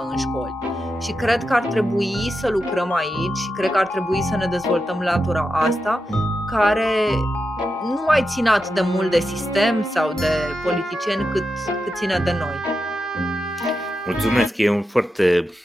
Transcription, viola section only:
0, 0, Header, 1, 2, 480
1, 0, Start_track
1, 0, Key_signature, -4, "minor"
1, 0, Tempo, 502092
1, 131, Time_signature, 4, 2, 24, 8
1, 4450, Tempo, 492611
1, 7330, Tempo, 510204
1, 10690, Tempo, 491400
1, 13918, End_track
2, 0, Start_track
2, 0, Title_t, "Viola section"
2, 0, Program_c, 0, 48
2, 607, Note_on_c, 0, 60, 40
2, 966, Note_off_c, 0, 60, 0
2, 1565, Note_on_c, 0, 60, 38
2, 1933, Note_off_c, 0, 60, 0
2, 2536, Note_on_c, 0, 60, 41
2, 2893, Note_off_c, 0, 60, 0
2, 3497, Note_on_c, 0, 60, 45
2, 3852, Note_off_c, 0, 60, 0
2, 4454, Note_on_c, 0, 58, 52
2, 4813, Note_off_c, 0, 58, 0
2, 5414, Note_on_c, 0, 58, 56
2, 5769, Note_off_c, 0, 58, 0
2, 6365, Note_on_c, 0, 56, 45
2, 6721, Note_off_c, 0, 56, 0
2, 7334, Note_on_c, 0, 58, 40
2, 7686, Note_off_c, 0, 58, 0
2, 8290, Note_on_c, 0, 53, 34
2, 8981, Note_off_c, 0, 53, 0
2, 9022, Note_on_c, 0, 61, 37
2, 9257, Note_off_c, 0, 61, 0
2, 9270, Note_on_c, 0, 60, 31
2, 9749, Note_off_c, 0, 60, 0
2, 10223, Note_on_c, 0, 56, 44
2, 10573, Note_off_c, 0, 56, 0
2, 11178, Note_on_c, 0, 56, 49
2, 11536, Note_off_c, 0, 56, 0
2, 12152, Note_on_c, 0, 58, 49
2, 12504, Note_off_c, 0, 58, 0
2, 13092, Note_on_c, 0, 58, 51
2, 13450, Note_off_c, 0, 58, 0
2, 13581, Note_on_c, 0, 60, 53
2, 13918, Note_off_c, 0, 60, 0
2, 13918, End_track
0, 0, End_of_file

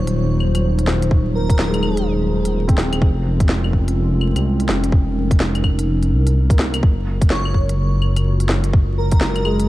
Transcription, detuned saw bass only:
0, 0, Header, 1, 2, 480
1, 0, Start_track
1, 0, Key_signature, -5, "minor"
1, 0, Tempo, 476190
1, 1124, Time_signature, 4, 2, 24, 8
1, 9757, End_track
2, 0, Start_track
2, 0, Title_t, "Detuned saw bass"
2, 0, Program_c, 0, 39
2, 0, Note_on_c, 0, 27, 100
2, 1112, Note_off_c, 0, 27, 0
2, 1121, Note_on_c, 0, 27, 99
2, 3031, Note_off_c, 0, 27, 0
2, 3042, Note_on_c, 0, 29, 97
2, 4373, Note_off_c, 0, 29, 0
2, 4395, Note_on_c, 0, 36, 84
2, 4714, Note_off_c, 0, 36, 0
2, 4727, Note_on_c, 0, 29, 92
2, 4951, Note_off_c, 0, 29, 0
2, 4962, Note_on_c, 0, 29, 101
2, 6167, Note_on_c, 0, 36, 86
2, 6182, Note_off_c, 0, 29, 0
2, 6634, Note_off_c, 0, 36, 0
2, 6647, Note_on_c, 0, 36, 90
2, 6871, Note_off_c, 0, 36, 0
2, 6883, Note_on_c, 0, 30, 95
2, 8792, Note_off_c, 0, 30, 0
2, 8805, Note_on_c, 0, 30, 102
2, 9757, Note_off_c, 0, 30, 0
2, 9757, End_track
0, 0, End_of_file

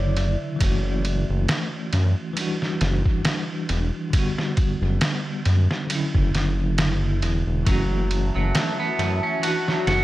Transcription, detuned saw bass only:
0, 0, Header, 1, 2, 480
1, 0, Start_track
1, 0, Tempo, 882353
1, 332, Time_signature, 4, 2, 24, 8
1, 5461, End_track
2, 0, Start_track
2, 0, Title_t, "Detuned saw bass"
2, 0, Program_c, 0, 39
2, 0, Note_on_c, 0, 30, 75
2, 199, Note_off_c, 0, 30, 0
2, 329, Note_on_c, 0, 30, 98
2, 679, Note_off_c, 0, 30, 0
2, 704, Note_on_c, 0, 30, 95
2, 798, Note_off_c, 0, 30, 0
2, 1050, Note_on_c, 0, 42, 83
2, 1169, Note_off_c, 0, 42, 0
2, 1529, Note_on_c, 0, 30, 96
2, 1648, Note_off_c, 0, 30, 0
2, 2009, Note_on_c, 0, 28, 72
2, 2128, Note_off_c, 0, 28, 0
2, 2619, Note_on_c, 0, 30, 92
2, 2716, Note_off_c, 0, 30, 0
2, 2969, Note_on_c, 0, 42, 78
2, 3088, Note_off_c, 0, 42, 0
2, 3345, Note_on_c, 0, 30, 80
2, 3439, Note_off_c, 0, 30, 0
2, 3447, Note_on_c, 0, 30, 70
2, 3925, Note_off_c, 0, 30, 0
2, 3928, Note_on_c, 0, 28, 89
2, 4048, Note_off_c, 0, 28, 0
2, 4063, Note_on_c, 0, 28, 82
2, 4158, Note_off_c, 0, 28, 0
2, 4172, Note_on_c, 0, 30, 86
2, 4520, Note_off_c, 0, 30, 0
2, 4544, Note_on_c, 0, 30, 93
2, 4638, Note_off_c, 0, 30, 0
2, 4891, Note_on_c, 0, 42, 78
2, 5009, Note_off_c, 0, 42, 0
2, 5370, Note_on_c, 0, 30, 92
2, 5461, Note_off_c, 0, 30, 0
2, 5461, End_track
0, 0, End_of_file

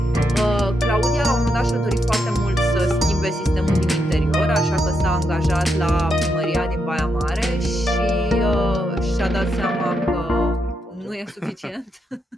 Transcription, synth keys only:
0, 0, Header, 1, 2, 480
1, 0, Start_track
1, 0, Key_signature, -2, "major"
1, 0, Tempo, 441176
1, 1363, Time_signature, 4, 2, 24, 8
1, 13148, End_track
2, 0, Start_track
2, 0, Title_t, "Synth keys"
2, 0, Program_c, 0, 88
2, 0, Note_on_c, 0, 58, 83
2, 889, Note_on_c, 0, 74, 96
2, 1349, Note_off_c, 0, 58, 0
2, 1363, Note_on_c, 0, 58, 103
2, 2782, Note_off_c, 0, 74, 0
2, 2795, Note_on_c, 0, 74, 102
2, 3279, Note_off_c, 0, 74, 0
2, 3279, Note_on_c, 0, 51, 90
2, 3283, Note_off_c, 0, 58, 0
2, 4721, Note_on_c, 0, 75, 96
2, 5196, Note_off_c, 0, 51, 0
2, 5209, Note_on_c, 0, 51, 91
2, 6635, Note_off_c, 0, 75, 0
2, 6648, Note_on_c, 0, 75, 96
2, 7126, Note_off_c, 0, 51, 0
2, 7126, Note_off_c, 0, 75, 0
2, 7129, Note_on_c, 0, 58, 92
2, 8562, Note_on_c, 0, 74, 95
2, 9031, Note_off_c, 0, 58, 0
2, 9044, Note_on_c, 0, 58, 99
2, 10469, Note_off_c, 0, 74, 0
2, 10482, Note_on_c, 0, 74, 102
2, 10949, Note_off_c, 0, 58, 0
2, 10962, Note_off_c, 0, 74, 0
2, 10962, Note_on_c, 0, 58, 84
2, 10963, Note_on_c, 0, 62, 78
2, 10963, Note_on_c, 0, 65, 92
2, 11097, Note_off_c, 0, 58, 0
2, 11097, Note_off_c, 0, 62, 0
2, 11097, Note_off_c, 0, 65, 0
2, 11202, Note_on_c, 0, 62, 82
2, 11202, Note_on_c, 0, 65, 102
2, 11203, Note_on_c, 0, 58, 91
2, 11426, Note_off_c, 0, 58, 0
2, 11426, Note_off_c, 0, 62, 0
2, 11426, Note_off_c, 0, 65, 0
2, 13148, End_track
0, 0, End_of_file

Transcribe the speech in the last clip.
Uh, Claudia la un moment dat și-a dorit foarte mult să schimbe sistemul din interior, așa că s-a angajat la primăria din Baia Mare și uh, și-a dat seama că nu, poate. nu e suficient.